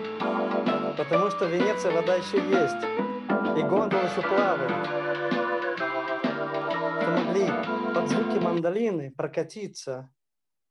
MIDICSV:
0, 0, Header, 1, 5, 480
1, 0, Start_track
1, 0, Tempo, 465477
1, 202, Time_signature, 4, 2, 24, 8
1, 8869, End_track
2, 0, Start_track
2, 0, Title_t, "Hollow-body jazz guitar"
2, 0, Program_c, 0, 26
2, 0, Note_on_c, 0, 57, 65
2, 0, Note_on_c, 0, 69, 76
2, 174, Note_off_c, 0, 69, 0
2, 178, Note_off_c, 0, 57, 0
2, 703, Note_on_c, 0, 76, 90
2, 1020, Note_off_c, 0, 76, 0
2, 1020, Note_on_c, 0, 73, 92
2, 1167, Note_off_c, 0, 73, 0
2, 1171, Note_on_c, 0, 74, 90
2, 1490, Note_off_c, 0, 74, 0
2, 1490, Note_on_c, 0, 72, 91
2, 1642, Note_off_c, 0, 72, 0
2, 1653, Note_on_c, 0, 71, 74
2, 1949, Note_off_c, 0, 71, 0
2, 1960, Note_on_c, 0, 69, 78
2, 2142, Note_off_c, 0, 69, 0
2, 2142, Note_on_c, 0, 71, 94
2, 2434, Note_off_c, 0, 71, 0
2, 2450, Note_on_c, 0, 62, 66
2, 2601, Note_off_c, 0, 62, 0
2, 2617, Note_on_c, 0, 65, 81
2, 2911, Note_off_c, 0, 65, 0
2, 2916, Note_on_c, 0, 69, 83
2, 3080, Note_off_c, 0, 69, 0
2, 3080, Note_on_c, 0, 71, 86
2, 3267, Note_off_c, 0, 71, 0
2, 4033, Note_on_c, 0, 55, 64
2, 4042, Note_on_c, 0, 59, 59
2, 4047, Note_on_c, 0, 65, 65
2, 4047, Note_on_c, 0, 69, 68
2, 4316, Note_off_c, 0, 55, 0
2, 4320, Note_off_c, 0, 59, 0
2, 4323, Note_off_c, 0, 65, 0
2, 4323, Note_off_c, 0, 69, 0
2, 4833, Note_on_c, 0, 59, 63
2, 4836, Note_on_c, 0, 55, 62
2, 4843, Note_on_c, 0, 65, 67
2, 4844, Note_on_c, 0, 69, 67
2, 4980, Note_off_c, 0, 59, 0
2, 4982, Note_off_c, 0, 55, 0
2, 4985, Note_off_c, 0, 65, 0
2, 4985, Note_off_c, 0, 69, 0
2, 7228, Note_on_c, 0, 58, 57
2, 7238, Note_on_c, 0, 62, 59
2, 7244, Note_on_c, 0, 64, 67
2, 7379, Note_off_c, 0, 58, 0
2, 7384, Note_off_c, 0, 62, 0
2, 7387, Note_off_c, 0, 64, 0
2, 7701, Note_on_c, 0, 55, 54
2, 7712, Note_on_c, 0, 65, 59
2, 7717, Note_on_c, 0, 59, 63
2, 7719, Note_on_c, 0, 69, 60
2, 7856, Note_off_c, 0, 55, 0
2, 7862, Note_off_c, 0, 65, 0
2, 7864, Note_off_c, 0, 59, 0
2, 7865, Note_off_c, 0, 69, 0
2, 8869, End_track
3, 0, Start_track
3, 0, Title_t, "Tonewheel organ"
3, 0, Program_c, 1, 16
3, 210, Note_on_c, 1, 55, 68
3, 215, Note_on_c, 1, 57, 58
3, 215, Note_on_c, 1, 62, 61
3, 217, Note_on_c, 1, 59, 61
3, 227, Note_on_c, 1, 65, 76
3, 935, Note_off_c, 1, 55, 0
3, 938, Note_off_c, 1, 57, 0
3, 938, Note_off_c, 1, 62, 0
3, 939, Note_off_c, 1, 59, 0
3, 944, Note_off_c, 1, 65, 0
3, 3389, Note_on_c, 1, 55, 75
3, 3394, Note_on_c, 1, 57, 68
3, 3396, Note_on_c, 1, 59, 69
3, 3397, Note_on_c, 1, 65, 80
3, 3399, Note_on_c, 1, 62, 68
3, 4001, Note_off_c, 1, 55, 0
3, 4004, Note_off_c, 1, 57, 0
3, 4005, Note_off_c, 1, 59, 0
3, 4005, Note_off_c, 1, 65, 0
3, 4006, Note_off_c, 1, 62, 0
3, 4364, Note_on_c, 1, 71, 88
3, 4374, Note_on_c, 1, 62, 67
3, 4374, Note_on_c, 1, 65, 67
3, 5009, Note_off_c, 1, 71, 0
3, 5014, Note_off_c, 1, 65, 0
3, 5021, Note_on_c, 1, 74, 91
3, 5022, Note_on_c, 1, 71, 65
3, 5026, Note_on_c, 1, 65, 68
3, 5280, Note_off_c, 1, 62, 0
3, 5811, Note_on_c, 1, 73, 91
3, 5825, Note_off_c, 1, 74, 0
3, 5927, Note_off_c, 1, 71, 0
3, 5930, Note_off_c, 1, 65, 0
3, 5955, Note_off_c, 1, 73, 0
3, 5978, Note_on_c, 1, 72, 97
3, 5980, Note_on_c, 1, 64, 68
3, 5982, Note_on_c, 1, 67, 66
3, 6452, Note_off_c, 1, 64, 0
3, 6459, Note_on_c, 1, 70, 91
3, 6461, Note_off_c, 1, 72, 0
3, 6464, Note_on_c, 1, 64, 64
3, 6468, Note_on_c, 1, 62, 65
3, 6889, Note_off_c, 1, 67, 0
3, 6895, Note_off_c, 1, 70, 0
3, 6937, Note_off_c, 1, 64, 0
3, 6939, Note_off_c, 1, 62, 0
3, 6947, Note_on_c, 1, 70, 83
3, 6949, Note_on_c, 1, 64, 64
3, 6951, Note_on_c, 1, 62, 62
3, 7380, Note_off_c, 1, 70, 0
3, 7408, Note_off_c, 1, 64, 0
3, 7418, Note_on_c, 1, 58, 57
3, 7421, Note_on_c, 1, 64, 58
3, 7424, Note_on_c, 1, 67, 77
3, 7855, Note_off_c, 1, 62, 0
3, 7856, Note_off_c, 1, 58, 0
3, 7857, Note_off_c, 1, 64, 0
3, 7859, Note_off_c, 1, 67, 0
3, 7907, Note_on_c, 1, 57, 58
3, 7907, Note_on_c, 1, 59, 59
3, 7908, Note_on_c, 1, 65, 82
3, 8696, Note_off_c, 1, 65, 0
3, 8708, Note_on_c, 1, 65, 76
3, 8814, Note_off_c, 1, 57, 0
3, 8814, Note_off_c, 1, 59, 0
3, 8862, Note_off_c, 1, 65, 0
3, 8869, End_track
4, 0, Start_track
4, 0, Title_t, "Tonewheel organ"
4, 0, Program_c, 2, 16
4, 0, Note_on_c, 2, 33, 96
4, 187, Note_off_c, 2, 33, 0
4, 199, Note_on_c, 2, 35, 81
4, 665, Note_off_c, 2, 35, 0
4, 678, Note_on_c, 2, 38, 90
4, 1144, Note_off_c, 2, 38, 0
4, 1161, Note_on_c, 2, 41, 82
4, 1625, Note_off_c, 2, 41, 0
4, 1638, Note_on_c, 2, 42, 91
4, 2102, Note_off_c, 2, 42, 0
4, 2116, Note_on_c, 2, 43, 81
4, 2581, Note_off_c, 2, 43, 0
4, 2592, Note_on_c, 2, 45, 92
4, 3059, Note_off_c, 2, 45, 0
4, 3061, Note_on_c, 2, 47, 86
4, 3533, Note_off_c, 2, 47, 0
4, 3547, Note_on_c, 2, 45, 97
4, 4016, Note_off_c, 2, 45, 0
4, 4030, Note_on_c, 2, 43, 78
4, 4497, Note_off_c, 2, 43, 0
4, 4512, Note_on_c, 2, 40, 87
4, 4979, Note_off_c, 2, 40, 0
4, 4994, Note_on_c, 2, 38, 82
4, 5460, Note_off_c, 2, 38, 0
4, 5472, Note_on_c, 2, 35, 89
4, 5939, Note_off_c, 2, 35, 0
4, 5953, Note_on_c, 2, 36, 79
4, 6246, Note_off_c, 2, 36, 0
4, 6269, Note_on_c, 2, 36, 39
4, 6352, Note_off_c, 2, 36, 0
4, 6432, Note_on_c, 2, 38, 85
4, 6900, Note_off_c, 2, 38, 0
4, 6912, Note_on_c, 2, 40, 77
4, 7381, Note_off_c, 2, 40, 0
4, 7391, Note_on_c, 2, 41, 91
4, 7861, Note_off_c, 2, 41, 0
4, 7872, Note_on_c, 2, 43, 81
4, 8342, Note_off_c, 2, 43, 0
4, 8354, Note_on_c, 2, 45, 93
4, 8824, Note_off_c, 2, 45, 0
4, 8837, Note_on_c, 2, 47, 79
4, 8869, Note_off_c, 2, 47, 0
4, 8869, End_track
5, 0, Start_track
5, 0, Title_t, "Drums"
5, 44, Note_on_c, 9, 51, 48
5, 148, Note_off_c, 9, 51, 0
5, 204, Note_on_c, 9, 51, 61
5, 205, Note_on_c, 9, 36, 25
5, 307, Note_off_c, 9, 51, 0
5, 308, Note_off_c, 9, 36, 0
5, 524, Note_on_c, 9, 51, 45
5, 627, Note_off_c, 9, 51, 0
5, 682, Note_on_c, 9, 44, 59
5, 682, Note_on_c, 9, 51, 72
5, 683, Note_on_c, 9, 36, 25
5, 684, Note_on_c, 9, 38, 72
5, 785, Note_off_c, 9, 44, 0
5, 785, Note_off_c, 9, 51, 0
5, 786, Note_off_c, 9, 36, 0
5, 787, Note_off_c, 9, 38, 0
5, 999, Note_on_c, 9, 51, 47
5, 1102, Note_off_c, 9, 51, 0
5, 1163, Note_on_c, 9, 51, 64
5, 1164, Note_on_c, 9, 36, 21
5, 1266, Note_off_c, 9, 51, 0
5, 1267, Note_off_c, 9, 36, 0
5, 1472, Note_on_c, 9, 51, 49
5, 1575, Note_off_c, 9, 51, 0
5, 1641, Note_on_c, 9, 36, 19
5, 1645, Note_on_c, 9, 44, 57
5, 1645, Note_on_c, 9, 51, 69
5, 1647, Note_on_c, 9, 38, 72
5, 1744, Note_off_c, 9, 36, 0
5, 1748, Note_off_c, 9, 44, 0
5, 1748, Note_off_c, 9, 51, 0
5, 1750, Note_off_c, 9, 38, 0
5, 1958, Note_on_c, 9, 51, 48
5, 2061, Note_off_c, 9, 51, 0
5, 2121, Note_on_c, 9, 36, 21
5, 2130, Note_on_c, 9, 51, 64
5, 2225, Note_off_c, 9, 36, 0
5, 2233, Note_off_c, 9, 51, 0
5, 2434, Note_on_c, 9, 51, 48
5, 2436, Note_on_c, 9, 38, 42
5, 2537, Note_off_c, 9, 51, 0
5, 2539, Note_off_c, 9, 38, 0
5, 2597, Note_on_c, 9, 36, 19
5, 2601, Note_on_c, 9, 44, 50
5, 2601, Note_on_c, 9, 51, 72
5, 2603, Note_on_c, 9, 38, 75
5, 2700, Note_off_c, 9, 36, 0
5, 2705, Note_off_c, 9, 44, 0
5, 2705, Note_off_c, 9, 51, 0
5, 2707, Note_off_c, 9, 38, 0
5, 2909, Note_on_c, 9, 51, 47
5, 3012, Note_off_c, 9, 51, 0
5, 3078, Note_on_c, 9, 48, 53
5, 3181, Note_off_c, 9, 48, 0
5, 3399, Note_on_c, 9, 48, 73
5, 3502, Note_off_c, 9, 48, 0
5, 3552, Note_on_c, 9, 44, 63
5, 3554, Note_on_c, 9, 43, 66
5, 3655, Note_off_c, 9, 44, 0
5, 3657, Note_off_c, 9, 43, 0
5, 3881, Note_on_c, 9, 43, 92
5, 3984, Note_off_c, 9, 43, 0
5, 4031, Note_on_c, 9, 49, 70
5, 4036, Note_on_c, 9, 36, 71
5, 4134, Note_off_c, 9, 49, 0
5, 4139, Note_off_c, 9, 36, 0
5, 4340, Note_on_c, 9, 51, 43
5, 4443, Note_off_c, 9, 51, 0
5, 4511, Note_on_c, 9, 44, 58
5, 4511, Note_on_c, 9, 51, 67
5, 4513, Note_on_c, 9, 38, 66
5, 4516, Note_on_c, 9, 36, 20
5, 4614, Note_off_c, 9, 44, 0
5, 4614, Note_off_c, 9, 51, 0
5, 4616, Note_off_c, 9, 38, 0
5, 4619, Note_off_c, 9, 36, 0
5, 4831, Note_on_c, 9, 51, 43
5, 4934, Note_off_c, 9, 51, 0
5, 4992, Note_on_c, 9, 51, 61
5, 4998, Note_on_c, 9, 36, 20
5, 5095, Note_off_c, 9, 51, 0
5, 5101, Note_off_c, 9, 36, 0
5, 5306, Note_on_c, 9, 51, 46
5, 5409, Note_off_c, 9, 51, 0
5, 5476, Note_on_c, 9, 44, 59
5, 5476, Note_on_c, 9, 51, 68
5, 5479, Note_on_c, 9, 36, 26
5, 5479, Note_on_c, 9, 38, 66
5, 5580, Note_off_c, 9, 44, 0
5, 5580, Note_off_c, 9, 51, 0
5, 5582, Note_off_c, 9, 38, 0
5, 5583, Note_off_c, 9, 36, 0
5, 5793, Note_on_c, 9, 51, 43
5, 5896, Note_off_c, 9, 51, 0
5, 5952, Note_on_c, 9, 51, 62
5, 5958, Note_on_c, 9, 36, 26
5, 6056, Note_off_c, 9, 51, 0
5, 6061, Note_off_c, 9, 36, 0
5, 6265, Note_on_c, 9, 51, 43
5, 6368, Note_off_c, 9, 51, 0
5, 6431, Note_on_c, 9, 44, 57
5, 6431, Note_on_c, 9, 51, 65
5, 6433, Note_on_c, 9, 38, 67
5, 6436, Note_on_c, 9, 36, 23
5, 6535, Note_off_c, 9, 44, 0
5, 6535, Note_off_c, 9, 51, 0
5, 6537, Note_off_c, 9, 38, 0
5, 6539, Note_off_c, 9, 36, 0
5, 6746, Note_on_c, 9, 51, 44
5, 6849, Note_off_c, 9, 51, 0
5, 6913, Note_on_c, 9, 51, 59
5, 6917, Note_on_c, 9, 36, 22
5, 7016, Note_off_c, 9, 51, 0
5, 7020, Note_off_c, 9, 36, 0
5, 7224, Note_on_c, 9, 51, 45
5, 7327, Note_off_c, 9, 51, 0
5, 7390, Note_on_c, 9, 44, 50
5, 7390, Note_on_c, 9, 51, 63
5, 7392, Note_on_c, 9, 38, 67
5, 7396, Note_on_c, 9, 36, 19
5, 7493, Note_off_c, 9, 44, 0
5, 7493, Note_off_c, 9, 51, 0
5, 7495, Note_off_c, 9, 38, 0
5, 7499, Note_off_c, 9, 36, 0
5, 7708, Note_on_c, 9, 51, 44
5, 7811, Note_off_c, 9, 51, 0
5, 7869, Note_on_c, 9, 51, 60
5, 7876, Note_on_c, 9, 36, 25
5, 7972, Note_off_c, 9, 51, 0
5, 7979, Note_off_c, 9, 36, 0
5, 8191, Note_on_c, 9, 51, 43
5, 8294, Note_off_c, 9, 51, 0
5, 8356, Note_on_c, 9, 44, 63
5, 8356, Note_on_c, 9, 51, 67
5, 8358, Note_on_c, 9, 38, 67
5, 8360, Note_on_c, 9, 36, 21
5, 8459, Note_off_c, 9, 44, 0
5, 8459, Note_off_c, 9, 51, 0
5, 8461, Note_off_c, 9, 38, 0
5, 8463, Note_off_c, 9, 36, 0
5, 8674, Note_on_c, 9, 51, 46
5, 8675, Note_on_c, 9, 36, 54
5, 8777, Note_off_c, 9, 51, 0
5, 8778, Note_off_c, 9, 36, 0
5, 8837, Note_on_c, 9, 51, 59
5, 8869, Note_off_c, 9, 51, 0
5, 8869, End_track
0, 0, End_of_file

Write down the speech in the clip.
Потому что в Венеции вода еще есть, и гондол еще плавает. Что могли под звуки мандолины прокатиться